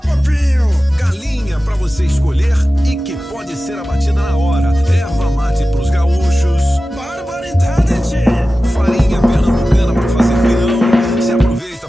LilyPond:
<<
  \new Staff \with { instrumentName = "Analog synth pad" } { \time 4/4 \key des \major \tempo 4 = 124 << { <des' bes' f''>1~ | <des' bes' f''>1~ | <des' bes' f''>1~ | <des' bes' f''>1 |
<bes f'>1~ | <bes f'>1 | } \\ { ees''1~ | ees''1 | des''1~ | des''1 |
aes'1~ | aes'1 | } >> }
  \new Staff \with { instrumentName = "Detuned saw bass" } { \clef bass \time 4/4 \key des \major des,8. des,4~ des,16 f,16 r16 aes,,4. | des,8. des,4~ des,16 r2 | des,8. des,4~ des,16 f,16 r16 aes,,4. | des,8. des,4~ des,16 r4. f,16 aes,,16 |
bes,,8. bes,,4~ bes,,16 des,16 r16 f,,4. | bes,,8. bes,,4~ bes,,16 r2 | }
  \new DrumStaff \with { instrumentName = "Drums" } \drummode { \time 4/4 r4 r4 r4 r4 | r4 r4 r4 r4 | r4 r4 r4 r4 | r4 r4 r4 r4 |
<hh bd>16 sn16 hh8 <hh sn>8 hh8 hh16 sn16 <hh bd>16 sn16 <hh sn>16 bd16 <hh sn>16 hh16 | <hho bd>8 <hh sn>8 <hh sn>16 sn16 <hh sn>8 hh16 sn16 <hh sn>8 hh8 <hh bd>8 | }
>>